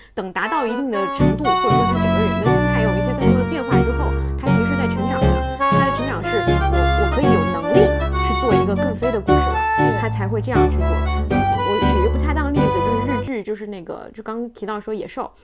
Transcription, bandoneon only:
0.43 A3 A4
0.68 B3 B4
0.94 C#4 C#5
1.19 D4 D5
1.44 F#4 F#5
1.95 E4 E5
2.45 D4 D5
3.21 A#3 A#4
4.46 A#3 A#4
4.96 C4 C5
5.59 C#4 C#5
5.97 D#4 D#5
6.23 F4 F5
6.60 G4 G5
6.72 F4 F5
7.11 D#4 D#5
7.24 C#4 C#5
7.62 D4 D5
7.99 E4 E5
8.13 F#4 F#5
8.51 C#4 C#5
8.77 D4 D5
9.02 E4 E5
9.28 F#4 F#5
9.54 A4 A5
10.55 D4 D5
10.81 E4 E5
11.05 F#4 F#5
11.31 G4 G5
11.58 B4 B5
12.57 B3 B4
13.08 B3 B4

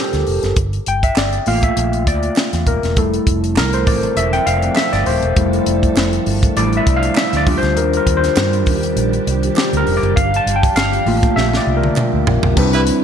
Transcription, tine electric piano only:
Already playing: G3 D4 F4 G4 A4 A#4 C5
0.88 G5
1.04 E5
1.18 D5
1.47 A3 A#3 F4 F5
1.64 E5
2.08 D5
2.67 A#4
2.97 G3 A3 E4 A4
3.58 A#4
3.74 C5
3.87 D5
4.17 E5
4.33 G5
4.46 F5
4.76 E5
4.93 D5
5.07 C5
5.37 G3 A3 E4
6.56 G3 A3 E4 D5
6.77 E5
6.96 F5
7.17 E5
7.37 D5
7.46 G3 D4 F4
7.58 C5
7.77 A#4
7.97 A#4
8.17 C5
9.57 G4
9.77 A#4
9.97 D5
10.16 F5
10.36 A5
10.56 G5
10.76 F5
11.06 A3 A#3 F4
11.36 E5
11.57 D5
11.77 A#4
12.56 G3 C4 D4 D#4 B4
12.64 E4

